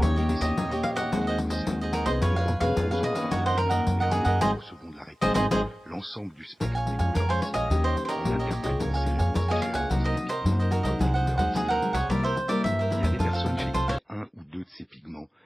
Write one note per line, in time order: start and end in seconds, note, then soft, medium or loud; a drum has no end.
0.00 0.37 D#2 loud
0.00 0.55 D#3 medium
0.00 0.16 A#3 medium
0.00 0.16 C#4 medium
0.00 0.15 D#4 soft
0.00 0.17 G4 medium
0.00 0.16 G4 medium
0.00 0.41 C#5 loud
0.00 0.16 C#5 medium
0.00 pandeiro medium
0.04 0.15 D#5 medium
0.16 0.26 A#3 medium
0.16 0.26 C#4 medium
0.16 0.27 G4 medium
0.16 0.42 G4 medium
0.16 0.40 C#5 medium
0.16 0.40 D#5 medium
0.16 pandeiro soft
0.29 0.55 A#3 medium
0.29 0.55 C#4 medium
0.29 0.56 G4 medium
0.29 pandeiro medium
0.41 0.54 D#2 loud
0.41 0.56 G4 soft
0.41 0.55 C#5 medium
0.41 0.55 D#5 medium
0.41 0.83 D#5 medium
0.41 pandeiro medium
0.57 0.81 D#2 medium
0.57 1.10 A#2 medium
0.57 0.70 D#4 soft
0.57 0.70 G4 soft
0.57 0.71 C#5 medium
0.57 0.70 D#5 medium
0.57 pandeiro medium
0.71 1.08 A#3 medium
0.71 1.08 C#4 medium
0.71 1.09 G4 medium
0.71 0.97 G4 medium
0.71 0.96 C#5 medium
0.71 0.94 D#5 medium
0.71 pandeiro soft
0.83 0.88 F5 medium
0.83 pandeiro medium
0.96 1.11 G4 medium
0.96 1.10 C#5 medium
0.96 1.10 D#5 medium
0.96 1.90 F#5 loud
0.96 pandeiro medium
1.12 1.59 D#2 loud
1.12 1.64 D#3 medium
1.12 1.63 G#3 medium
1.12 1.63 C4 medium
1.12 1.25 F#4 medium
1.12 1.63 F#4 medium
1.12 1.25 G#4 medium
1.12 1.26 C5 medium
1.12 1.26 D#5 medium
1.12 pandeiro medium
1.27 1.38 G#4 medium
1.27 1.38 C5 medium
1.27 1.39 D#5 medium
1.27 pandeiro soft
1.38 muted cavaquinho stroke soft
1.38 pandeiro medium
1.50 1.80 G#4 medium
1.50 1.79 C5 medium
1.50 1.78 D#5 medium
1.50 pandeiro medium
1.67 2.02 D#2 loud
1.67 2.19 D#3 medium
1.67 2.04 G#3 medium
1.67 2.04 C4 medium
1.67 2.04 F#4 medium
1.67 pandeiro medium
1.81 1.92 G#4 medium
1.81 1.93 C5 medium
1.81 1.94 D#5 medium
1.81 pandeiro soft
1.93 2.07 F#4 soft
1.93 2.07 G#4 medium
1.93 2.07 A#4 medium
1.93 2.05 C5 medium
1.93 2.04 D#5 medium
1.93 pandeiro medium
2.06 2.19 C2 loud
2.06 2.30 B3 medium
2.06 2.31 C#4 medium
2.06 2.31 G#4 medium
2.06 2.21 G#4 medium
2.06 2.11 C5 medium
2.06 2.20 C5 medium
2.06 2.20 D#5 medium
2.06 pandeiro medium
2.22 2.57 F2 loud
2.22 2.74 F3 medium
2.22 2.35 F4 medium
2.22 2.35 B4 medium
2.22 2.65 C#5 loud
2.22 2.35 C#5 medium
2.22 2.35 F5 medium
2.22 pandeiro medium
2.36 2.61 B4 medium
2.36 2.61 C#5 medium
2.36 2.59 F5 medium
2.36 pandeiro soft
2.48 pandeiro medium
2.60 2.74 F2 loud
2.60 2.85 B3 medium
2.60 2.85 C#4 medium
2.60 2.85 G#4 medium
2.60 2.76 B4 medium
2.60 2.75 C#5 medium
2.60 2.75 F5 medium
2.60 3.03 F5 medium
2.60 pandeiro medium
2.76 3.00 F2 medium
2.76 3.15 F3 medium
2.76 2.89 F4 soft
2.76 2.90 B4 medium
2.76 2.90 C#5 medium
2.76 2.90 F5 medium
2.76 pandeiro medium
2.91 3.14 B3 medium
2.91 3.14 C#4 medium
2.91 3.14 G#4 medium
2.91 3.16 B4 medium
2.91 3.15 C#5 medium
2.91 3.14 F5 medium
2.91 pandeiro soft
3.03 3.33 D#5 medium
3.03 pandeiro medium
3.15 3.67 D#3 medium
3.15 3.68 A#3 medium
3.15 3.68 C#4 medium
3.15 3.31 B4 medium
3.15 3.30 C#5 medium
3.15 3.29 F5 medium
3.15 pandeiro medium
3.31 3.78 F#2 loud
3.31 3.84 F#2 medium
3.31 3.44 F#4 medium
3.31 3.45 A#4 medium
3.31 3.45 C#5 medium
3.31 3.45 D#5 medium
3.31 3.45 F#5 medium
3.31 pandeiro medium
3.46 3.57 A#4 medium
3.46 3.60 C5 medium
3.46 3.57 D#5 medium
3.46 3.57 F#5 medium
3.46 pandeiro soft
3.57 4.10 A#4 medium
3.57 muted cavaquinho stroke soft
3.57 pandeiro medium
3.69 4.09 D#3 medium
3.69 4.09 A#3 medium
3.69 4.09 C#4 medium
3.69 3.99 A#4 medium
3.69 3.98 D#5 medium
3.69 3.98 F#5 medium
3.69 pandeiro medium
3.86 4.22 F#2 loud
3.86 4.39 C#3 medium
3.86 pandeiro medium
4.00 4.12 A#4 medium
4.00 4.13 D#5 medium
4.00 4.13 F#5 medium
4.00 pandeiro soft
4.11 4.37 D#3 soft
4.11 4.37 A#3 medium
4.11 4.37 C#4 medium
4.11 4.26 F#4 medium
4.11 4.40 G#4 medium
4.11 4.26 A#4 medium
4.11 4.25 D#5 medium
4.11 4.23 F#5 medium
4.11 pandeiro medium
4.24 4.38 F#2 medium
4.24 4.40 A#4 medium
4.24 4.40 D#5 medium
4.24 4.39 F#5 medium
4.24 pandeiro medium
4.41 4.52 G#1 medium
4.41 4.50 D#3 medium
4.41 4.50 G#3 medium
4.41 4.50 C4 medium
4.41 4.50 G#4 loud
4.41 4.50 C5 loud
4.41 4.50 D#5 medium
4.41 pandeiro loud
5.21 5.34 G#1 medium
5.21 5.32 D#3 loud
5.21 5.32 G#3 loud
5.21 5.32 C4 medium
5.21 5.32 G#4 medium
5.21 5.32 C5 medium
5.21 5.32 D#5 medium
5.21 pandeiro medium
5.34 5.46 G#1 medium
5.34 5.45 D#3 medium
5.34 5.45 G#3 medium
5.34 5.45 C4 medium
5.34 5.45 G#4 medium
5.34 5.45 C5 medium
5.34 5.45 C5 loud
5.34 5.45 D#5 medium
5.34 pandeiro loud
5.50 5.61 G#1 medium
5.50 5.60 D#3 medium
5.50 5.60 G#3 loud
5.50 5.60 C4 loud
5.50 5.60 G#4 loud
5.50 5.60 C5 medium
5.50 5.60 D#5 medium
5.50 pandeiro loud
6.60 6.96 A#1 medium
6.60 7.13 A#2 soft
6.60 6.73 A#4 soft
6.60 6.74 C#5 soft
6.60 6.74 F5 medium
6.60 6.74 G#5 medium
6.60 pandeiro medium
6.75 6.99 C#5 medium
6.75 6.99 F5 medium
6.75 6.98 G#5 medium
6.75 pandeiro soft
6.87 7.24 F3 medium
6.87 7.25 G#3 medium
6.87 7.25 C#4 medium
6.87 pandeiro medium
6.99 7.12 F2 medium
6.99 7.14 C#5 medium
6.99 7.14 F5 medium
6.99 7.13 G#5 medium
6.99 pandeiro medium
7.15 7.68 F2 medium
7.15 7.39 F2 medium
7.15 7.28 A#4 soft
7.15 7.30 A#4 medium
7.15 7.28 C#5 soft
7.15 7.29 F5 medium
7.15 7.28 G#5 medium
7.15 pandeiro medium
7.29 7.66 F3 medium
7.29 7.67 G#3 medium
7.29 7.67 C#4 medium
7.29 7.42 C5 medium
7.29 7.55 C#5 medium
7.29 7.54 F5 medium
7.29 7.52 G#5 medium
7.29 pandeiro soft
7.42 7.47 C#5 medium
7.42 pandeiro medium
7.54 7.67 A#1 medium
7.54 7.69 C#5 medium
7.54 7.84 D#5 loud
7.54 7.69 F5 medium
7.54 7.68 G#5 medium
7.54 pandeiro medium
7.70 7.94 D#2 medium
7.70 8.23 D#3 medium
7.70 8.21 A#3 medium
7.70 8.21 C#4 medium
7.70 7.83 D#4 soft
7.70 7.83 G4 medium
7.70 8.21 G4 medium
7.70 7.84 C#5 medium
7.70 7.83 D#5 medium
7.70 pandeiro medium
7.84 7.96 G4 medium
7.84 8.04 C5 medium
7.84 7.96 C#5 medium
7.84 7.97 D#5 medium
7.84 pandeiro soft
7.97 muted cavaquinho stroke soft
7.97 pandeiro medium
8.05 8.48 A#4 medium
8.05 8.12 C5 medium
8.05 8.37 D#5 medium
8.05 pandeiro medium
8.10 8.38 G4 medium
8.10 8.37 C#5 medium
8.25 8.60 A#1 medium
8.25 8.78 A#2 medium
8.25 8.51 A#3 medium
8.25 8.51 C#4 medium
8.25 8.52 G4 medium
8.25 pandeiro medium
8.39 8.51 G4 medium
8.39 8.51 C#5 medium
8.39 8.52 D#5 medium
8.39 pandeiro soft
8.50 8.64 D#4 soft
8.50 8.64 G4 medium
8.50 8.63 C#5 medium
8.50 8.62 D#5 medium
8.50 pandeiro medium
8.63 8.77 C2 medium
8.63 9.02 A#3 medium
8.63 9.03 F4 medium
8.63 8.79 G4 medium
8.63 9.03 G#4 medium
8.63 8.78 C#5 medium
8.63 8.78 D#5 medium
8.63 pandeiro medium
8.80 9.15 C#2 loud
8.80 9.32 C#3 medium
8.80 8.93 A#4 soft
8.80 8.93 C#5 medium
8.80 8.94 F5 medium
8.80 8.93 G#5 medium
8.80 pandeiro medium
8.94 9.19 C#5 medium
8.94 9.19 F5 medium
8.94 9.17 G#5 medium
8.94 pandeiro soft
9.06 9.44 A#3 medium
9.06 9.44 F4 medium
9.06 9.45 G#4 medium
9.06 pandeiro medium
9.19 9.32 F2 medium
9.19 9.34 C#5 medium
9.19 9.33 F5 medium
9.19 9.33 G#5 medium
9.19 pandeiro medium
9.34 9.59 F2 medium
9.34 9.88 C#3 medium
9.34 9.47 A#4 soft
9.34 9.48 C#5 medium
9.34 9.48 F5 soft
9.34 9.47 G#5 soft
9.34 pandeiro medium
9.48 9.86 A#3 medium
9.48 9.87 F4 medium
9.48 9.87 G#4 medium
9.48 9.75 C#5 medium
9.48 9.61 D#5 medium
9.48 9.74 F5 medium
9.48 9.72 G#5 medium
9.48 pandeiro soft
9.62 9.74 F5 loud
9.62 pandeiro medium
9.73 9.87 C#2 medium
9.73 9.89 C#5 medium
9.73 9.88 F5 medium
9.73 10.04 F#5 medium
9.73 9.88 G#5 medium
9.73 pandeiro medium
9.90 10.13 C2 medium
9.90 10.43 C3 medium
9.90 10.26 F#3 medium
9.90 10.26 A#3 medium
9.90 10.26 D#4 medium
9.90 10.03 F#4 soft
9.90 10.03 A#4 medium
9.90 10.03 C5 medium
9.90 10.03 D#5 medium
9.90 pandeiro medium
10.04 10.16 A#4 medium
10.04 10.16 C5 medium
10.04 10.16 D#5 medium
10.04 10.30 D#5 medium
10.04 pandeiro soft
10.17 muted cavaquinho stroke soft
10.17 pandeiro medium
10.29 10.57 A#4 medium
10.29 10.69 C5 medium
10.29 10.57 C5 medium
10.29 10.56 D#5 medium
10.29 pandeiro medium
10.44 10.80 F#2 medium
10.44 10.97 C3 medium
10.44 10.82 F#3 medium
10.44 10.82 A#3 medium
10.44 10.82 D#4 medium
10.44 pandeiro medium
10.59 10.71 A#4 medium
10.59 10.71 C5 medium
10.59 10.72 D#5 medium
10.59 pandeiro soft
10.71 10.84 F#4 medium
10.71 10.84 A#4 medium
10.71 10.83 C5 soft
10.71 10.82 D#5 medium
10.71 pandeiro medium
10.83 10.96 C2 medium
10.83 11.22 F#3 medium
10.83 11.22 G#3 medium
10.83 11.22 D#4 medium
10.83 10.98 A#4 medium
10.83 10.98 C5 medium
10.83 10.97 D#5 medium
10.83 pandeiro medium
10.99 11.35 C2 medium
10.99 11.52 C3 medium
10.99 11.12 D#4 soft
10.99 11.13 G#4 medium
10.99 11.13 C5 medium
10.99 11.13 F#5 medium
10.99 pandeiro medium
11.14 11.39 G#4 medium
11.14 11.38 C5 medium
11.14 11.36 F#5 medium
11.14 pandeiro soft
11.27 pandeiro medium
11.38 11.51 D#2 medium
11.38 11.76 F#3 medium
11.38 11.77 G#3 medium
11.38 11.77 D#4 medium
11.38 11.53 G#4 medium
11.38 11.53 C5 medium
11.38 11.52 F#5 medium
11.38 pandeiro medium
11.54 11.77 D#2 medium
11.54 12.07 C3 medium
11.54 11.67 D#4 soft
11.54 11.67 G#4 soft
11.54 11.68 G#4 medium
11.54 11.68 C5 medium
11.54 11.67 F#5 medium
11.54 pandeiro medium
11.68 11.94 G#4 medium
11.68 11.95 A#4 medium
11.68 11.93 C5 medium
11.68 11.92 F#5 medium
11.68 pandeiro soft
11.81 11.98 F#3 medium
11.81 11.98 G#3 medium
11.81 11.98 D#4 medium
11.81 pandeiro medium
11.93 12.06 C2 medium
11.93 12.08 G#4 medium
11.93 12.07 C5 medium
11.93 12.09 C#5 medium
11.93 12.07 F#5 medium
11.93 pandeiro medium
12.08 12.32 C2 medium
12.08 12.61 C3 medium
12.08 12.35 G3 medium
12.08 12.35 A#3 medium
12.08 12.22 E4 soft
12.08 12.36 E4 medium
12.08 12.23 A#4 medium
12.08 12.23 C5 medium
12.08 12.22 D5 medium
12.08 12.22 E5 medium
12.08 pandeiro medium
12.23 12.35 A#4 medium
12.23 12.49 C5 medium
12.23 12.36 C5 medium
12.23 12.36 E5 medium
12.23 pandeiro soft
12.36 muted cavaquinho stroke soft
12.36 pandeiro medium
12.48 12.86 G3 medium
12.48 12.86 A#3 medium
12.48 12.87 E4 medium
12.48 12.77 A#4 medium
12.48 12.76 C5 medium
12.48 12.62 D5 loud
12.48 12.76 E5 medium
12.48 pandeiro medium
12.64 12.99 G2 medium
12.64 13.17 G2 medium
12.64 13.02 E5 medium
12.64 pandeiro medium
12.79 12.90 A#4 medium
12.79 12.91 C5 medium
12.79 12.91 E5 medium
12.79 pandeiro soft
12.90 13.14 G3 medium
12.90 13.15 A#3 medium
12.90 13.04 E4 soft
12.90 13.15 E4 medium
12.90 13.04 A#4 medium
12.90 13.03 C5 medium
12.90 13.02 E5 medium
12.90 pandeiro medium
13.03 13.15 E2 medium
13.03 13.18 A#4 medium
13.03 13.17 C5 medium
13.03 13.17 E5 medium
13.03 pandeiro medium
13.19 13.54 F2 loud
13.19 13.71 F3 medium
13.19 13.42 A3 medium
13.19 13.42 C4 medium
13.19 13.32 F4 soft
13.19 13.43 F4 medium
13.19 13.32 A4 medium
13.19 13.32 C5 medium
13.19 13.32 F5 medium
13.19 pandeiro medium
13.33 13.59 A4 medium
13.33 13.58 C5 medium
13.33 13.56 F5 medium
13.33 pandeiro soft
13.45 13.83 A3 medium
13.45 13.83 C4 medium
13.45 13.83 F4 medium
13.45 pandeiro medium
13.57 13.70 C2 medium
13.57 13.73 A4 medium
13.57 13.72 C5 medium
13.57 13.71 F5 medium
13.57 pandeiro medium
13.73 13.97 C2 medium
13.73 13.98 C3 medium
13.73 13.86 F4 soft
13.73 13.87 A4 soft
13.73 13.88 C5 loud
13.73 13.87 C5 medium
13.73 13.87 F5 soft
13.73 pandeiro medium
13.88 13.98 A3 medium
13.88 13.98 C4 medium
13.88 13.98 F4 medium
13.88 13.98 A4 medium
13.88 13.98 C5 medium
13.88 13.94 C#5 loud
13.88 13.98 F5 medium
13.88 pandeiro soft